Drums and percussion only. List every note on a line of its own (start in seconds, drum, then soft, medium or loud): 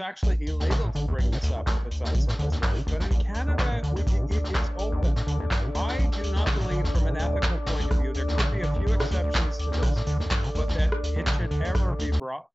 0.23 kick loud
0.23 closed hi-hat medium
0.47 closed hi-hat medium
0.60 snare soft
0.71 kick loud
0.71 snare loud
0.71 clap loud
0.71 closed hi-hat medium
0.95 closed hi-hat medium
1.19 kick loud
1.19 closed hi-hat medium
1.32 snare medium
1.43 closed hi-hat medium
1.67 kick loud
1.67 snare loud
1.67 clap loud
1.67 closed hi-hat medium
1.91 closed hi-hat medium
2.05 snare medium
2.14 kick loud
2.14 closed hi-hat medium
2.29 snare medium
2.39 closed hi-hat medium
2.52 snare soft
2.63 kick loud
2.63 snare loud
2.63 clap loud
2.63 open hi-hat medium
2.75 closed hi-hat soft
2.87 closed hi-hat medium
3.00 snare medium
3.11 kick loud
3.11 closed hi-hat medium
3.34 closed hi-hat medium
3.59 kick loud
3.59 snare loud
3.59 clap loud
3.59 closed hi-hat medium
3.83 closed hi-hat medium
3.96 closed hi-hat soft
4.07 kick loud
4.07 closed hi-hat medium
4.31 closed hi-hat medium
4.45 snare soft
4.54 kick loud
4.54 snare loud
4.54 clap loud
4.54 closed hi-hat medium
4.79 closed hi-hat medium
5.03 kick loud
5.03 closed hi-hat medium
5.16 snare soft
5.28 closed hi-hat medium
5.51 kick loud
5.51 snare loud
5.51 clap loud
5.51 closed hi-hat medium
5.75 closed hi-hat medium
5.88 snare medium
5.99 kick loud
5.99 closed hi-hat medium
6.12 snare medium
6.23 closed hi-hat medium
6.36 snare soft
6.46 kick loud
6.46 snare loud
6.46 clap loud
6.46 open hi-hat medium
6.61 closed hi-hat soft
6.71 closed hi-hat medium
6.85 snare soft
6.95 kick loud
6.95 closed hi-hat medium
7.19 closed hi-hat medium
7.43 kick loud
7.43 snare loud
7.43 clap loud
7.43 closed hi-hat medium
7.66 snare loud
7.66 open hi-hat medium
7.80 closed hi-hat soft
7.91 kick loud
7.91 cross-stick medium
7.91 closed hi-hat medium
8.14 closed hi-hat medium
8.28 snare soft
8.39 kick loud
8.39 snare loud
8.39 clap loud
8.39 closed hi-hat medium
8.63 closed hi-hat medium
8.87 kick loud
8.87 closed hi-hat medium
9.00 cross-stick medium
9.00 snare medium
9.11 closed hi-hat medium
9.34 kick loud
9.34 snare loud
9.34 clap loud
9.34 closed hi-hat medium
9.59 closed hi-hat medium
9.73 snare medium
9.82 kick loud
9.82 cross-stick medium
9.82 closed hi-hat medium
9.96 snare soft
10.06 closed hi-hat medium
10.20 snare soft
10.30 kick medium
10.30 snare loud
10.30 clap loud
10.30 open hi-hat medium
10.44 closed hi-hat soft
10.55 closed hi-hat medium
10.69 snare medium
10.79 kick loud
10.79 closed hi-hat medium
10.92 cross-stick medium
11.04 closed hi-hat medium
11.26 kick loud
11.26 snare loud
11.26 clap loud
11.26 closed hi-hat medium
11.51 closed hi-hat medium
11.65 closed hi-hat soft
11.75 kick loud
11.75 cross-stick medium
11.75 closed hi-hat medium
11.99 closed hi-hat medium
12.12 snare soft